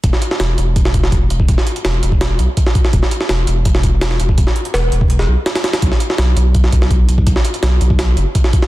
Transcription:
<<
  \new Staff \with { instrumentName = "Sub bass" } { \clef bass \time 4/4 \key b \minor \tempo 4 = 166 e,,8 r8 e,,8 e,,2 e,,8 | e,,8 r8 e,,8 e,,4 b,,8 r4 | e,,8 r8 e,,8 e,,2 e,,8 | e,,8 r8 e,,8 e,,4 b,,8 r4 |
b,,8 r8 b,,8 b,,2 b,,8 | b,,8 r8 b,,8 b,,4 fis,,8 r4 | }
  \new DrumStaff \with { instrumentName = "Drums" } \drummode { \time 4/4 <hh bd>16 sn16 hh16 sn16 <hh sn>8 hh8 <hh bd>16 sn16 <hh bd>16 sn16 <hh bd>8 hh16 bd16 | <hh bd>16 sn16 hh16 hh16 <hh sn>8 hh16 bd16 <hh sn>8 hh8 <hh bd>16 sn16 <hh bd>16 sn16 | <hh bd>16 sn16 hh16 sn16 <hh sn>8 hh8 <hh bd>16 sn16 <hh bd>8 <hh sn>16 sn16 hh16 bd16 | <hh bd>16 sn16 hh16 hh16 <hh sn>8 hh16 bd16 hh16 sn8. <hh sn>16 <hh sn>16 <hh sn>16 <hh sn>16 |
<hh bd>16 sn16 hh16 sn16 <hh sn>8 hh8 <hh bd>16 sn16 <hh bd>16 sn16 <hh bd>8 hh16 bd16 | <hh bd>16 sn16 hh16 hh16 <hh sn>8 hh16 bd16 <hh sn>8 hh8 <hh bd>16 sn16 <hh bd>16 sn16 | }
>>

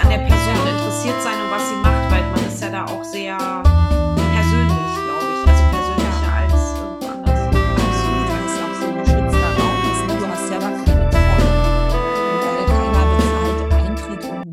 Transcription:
<<
  \new Staff \with { instrumentName = "Tenor saxophone" } { \time 7/8 \key a \dorian \tempo 4 = 116 r8 e'8 d'4 c'4. | e'4. r2 | d'4 e'4 fis'8 g'4 | e'8 fis'8 e'4 d'4 r8 |
r8 g'8 fis'4 e'4. | r8 g'8 fis'4 e'4. | r8 e'8 d'4 b4. | a2~ a8 r4 | }
  \new Staff \with { instrumentName = "Tine electric piano" } { \time 7/8 \key a \dorian c'8 d'4 e'8 e'4 c'8 | c'8 d'4 e'8 e'4 c'8 | d'8 d'4 e'8 e'4 c'8 | c'8 d'4 e'8 e'4 c'8 |
c'8 d'4 e'8 e'4 c'8 | c'8 d'4 e'8 e'4 c'8 | d'8 d'4 e'8 e'4 c'8 | c'8 d'4 e'8 e'4 c'8 | }
  \new Staff \with { instrumentName = "Tonewheel organ" } { \time 7/8 \key a \dorian r2. r8 | r2. r8 | r2. r8 | r2. r8 |
<g c' e'>2.~ <g c' e'>8~ | <g c' e'>2.~ <g c' e'>8 | <e a d'>2.~ <e a d'>8 | <e a d'>2.~ <e a d'>8 | }
  \new Staff \with { instrumentName = "Upright bass" } { \clef bass \time 7/8 \key a \dorian a,8 a,2 r4 | a,8 a,2 r4 | e,8 e,2 r4 | d,8 d,2 r4 |
a,,8 a,,2 r4 | a,,8 a,,2 r4 | e,,8 e,,2 r4 | d,8 d,2 r4 | }
  \new DrumStaff \with { instrumentName = "Drums" } \drummode { \time 7/8 <hh bd>8 <hh bd>8 <hh sn>8 hh8 <hh sn>8 hh8 <hh sn>8 | <hh bd>8 <hh bd>8 <hh sn>8 hh8 hh8 hh8 <hh sn>8 | <hh bd>8 <hh bd>8 <hh sn>8 hh8 hh8 hh8 hh8 | <hh bd>8 hh8 <hh sn>8 hh8 <hh bd>8 hh8 <hh sn>8 |
<hh bd>8 <hh bd>8 <hh sn>8 hh8 <hh sn>8 <hh sn>8 hh8 | <hh bd>8 <hh bd>8 <hh sn>8 hh8 hh8 hh8 hh8 | <hh bd>8 <hh bd>8 <hh sn>8 hh8 hh8 hh8 hh8 | <hh bd>8 hh8 <hh sn>8 <hh sn>8 <hh bd>8 hh8 hh8 | }
>>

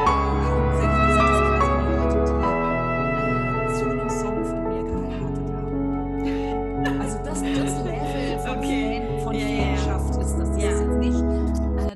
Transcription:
<<
  \new Staff \with { instrumentName = "Viola" } { \time 3/4 \key fis \minor \tempo 4 = 76 gis'8 b'8 e''4 cis''8 b'8 | e''2~ e''8 r8 | r2. | r2. |
r2. | }
  \new Staff \with { instrumentName = "Analog synth pad" } { \time 3/4 \key fis \minor << { <b e''>2.~ | <b e''>2. | <cis' fis''>2.~ | <cis' fis''>2. |
<b e''>2. | } \\ { gis'2. | a'2. | a'2.~ | a'2. |
gis'2. | } >> }
  \new Staff \with { instrumentName = "Grand piano" } { \time 3/4 \key fis \minor cis'''4. d'''8 cis'''4 | b''2~ b''8 r8 | r2. | r2. |
r2. | }
  \new Staff \with { instrumentName = "Grand piano" } { \time 3/4 \key fis \minor \tuplet 3/2 { cis,8 gis,8 a,8 gis,8 gis'8 fis'8 gis'8 e'8 gis'8 } | \tuplet 3/2 { e,8 b,8 cis8 b,8 a'8 gis'8 a'8 e'8 a'8 } | \tuplet 3/2 { fis,8 cis8 a8 cis'8 a'8 cis'8 a8 cis8 a8 } | \tuplet 3/2 { fis,8 cis8 a8 cis'8 a'8 cis'8 a8 cis8 a8 } |
\tuplet 3/2 { cis,8 gis,8 b8 e'8 gis'8 b'8 e'8 gis,8 b8 } | }
  \new Staff \with { instrumentName = "Sub bass" } { \clef bass \time 3/4 \key fis \minor cis,2. | e,,2. | fis,,2.~ | fis,,2. |
cis,2. | }
>>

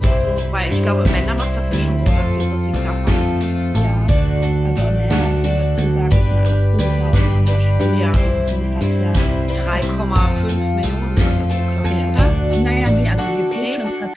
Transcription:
<<
  \new Staff \with { instrumentName = "Twelve-string acoustic guitar" } { \time 6/8 \key c \lydian \tempo 4. = 59 <c e g c' e' c''>8 <g c' e' c''>8 <g c' e' c''>8 <c e g c' e' c''>8 <g c' e' c''>8 <g c' e' c''>8 | <f a c' f' a'>8 <c' f' a'>8 <a c' f' a'>8 <f a c' f' a'>8 <a c' f' a'>8 <c' f' a'>8 | <d a d' fis' a'>8 <d' fis' a'>8 <a d' fis' a'>8 <d a d' fis' a'>8 <a d' fis' a'>8 <d' fis' a'>8 | <g d' g' b'>8 <d' g' b'>8 <g d' g' b'>8 <g d' g' b'>8 <g d' g' b'>8 <d' g' b'>8 |
<c e g c' e' c''>8 <g c' e' c''>8 <g c' e' c''>8 <c e g c' e' c''>8 <g c' e' c''>8 <g c' e' c''>8 | <f a c' f' a'>8 <c' f' a'>8 <a c' f' a'>8 <f a c' f' a'>8 <a c' f' a'>8 <c' f' a'>8 | <d a d' fis' a'>8 <d' fis' a'>8 <a d' fis' a'>8 <d a d' fis' a'>8 <a d' fis' a'>8 <d' fis' a'>8 | }
  \new Staff \with { instrumentName = "Picked electric bass" } { \clef bass \time 6/8 \key c \lydian c,4 g,8 c,4 d,8 | f,4 c,8 f,4 a,,8 | d,4 a,,8 d,4 d,8 | g,,4 d,8 g,,4 g,8 |
c,4 g,8 c,4 c,8 | f,4 c,8 f,4 f,8 | d,4 a,,8 r4. | }
  \new DrumStaff \with { instrumentName = "Drums" } \drummode { \time 6/8 <hh bd>8 hh8 hh8 <hh bd sn>8 hh8 hh8 | <hh bd>8 hh8 hh8 <hh bd sn>8 hh8 hh8 | <hh bd>8 hh8 hh8 <hh sn>8 hh8 hh8 | <hh bd>8 hh8 hh8 <hh bd sn>8 hh8 hh8 |
<hh bd>8 hh8 hh8 <hh bd sn>8 hh8 hh8 | <hh bd>8 hh8 hh8 <hh bd sn>8 hh8 hh8 | <hh bd>8 hh8 hh8 r4. | }
>>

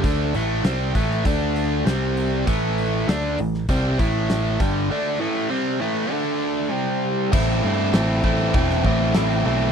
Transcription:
<<
  \new Staff \with { instrumentName = "Overdriven electric guitar" } { \clef bass \time 4/4 \key a \minor \tempo 4 = 99 <d a d'>8 <a, e a>8 <c g c'>8 <a, e a>8 <d a d'>4 <c g c'>4 | <a, e a>4 <d a d'>8 <a, e>8 <c g c'>8 <a, e a>4 <g, d g>8 | <d a d'>8 <a, e a>8 <c g c'>8 <a, e a>8 <d a d'>4 <c g c'>4 | <a, e a c' e'>8 <a, e a c' e'>8 <a, e a c' e'>8 <a, e a c' e'>8 <a, e a c' e'>8 <a, e a c' e'>8 <a, e a c' e'>8 <a, e a c' e'>8 | }
  \new Staff \with { instrumentName = "Picked electric bass" } { \clef bass \time 4/4 \key a \minor d,8 a,,8 c,8 a,,8 d,4 c,4 | a,,4 d,8 a,,8 c,8 a,,4 g,,8 | r1 | a,,8 g,8 a,,8 a,,8 e,,8 a,,8 a,,8 b,,8 | }
  \new DrumStaff \with { instrumentName = "Drums" } \drummode { \time 4/4 <hho bd>8 hho8 <hho sn>8 <hho bd>16 sn16 <hho bd>8 hho8 <hho sn>8 hho8 | <hho bd>8 hho8 <hho sn>8 hho16 sn16 <hho bd>8 <hho bd>8 <hho sn>8 <hho bd>8 | r4 r4 r4 r4 | <cymc bd>4 <cymc sn>8 bd8 <cymc bd>16 sn16 bd8 <cymc sn>4 | }
>>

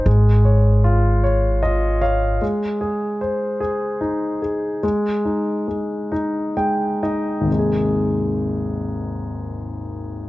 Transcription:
<<
  \new Staff \with { instrumentName = "Grand piano" } { \time 6/8 \key aes \major \tempo 4. = 48 aes8 des''8 f'8 des''8 <f' ees''>8 <des'' f''>8 | aes8 aes'8 c''8 aes'8 ees'8 aes'8 | aes8 ees'8 aes8 ees'8 <aes g''>8 <ees' ees''>8 | <aes,, ees, c aes ees' aes'>2. | }
  \new Staff \with { instrumentName = "Upright bass" } { \clef bass \time 6/8 \key aes \major aes,,2. | r2. | r2. | r2. | }
>>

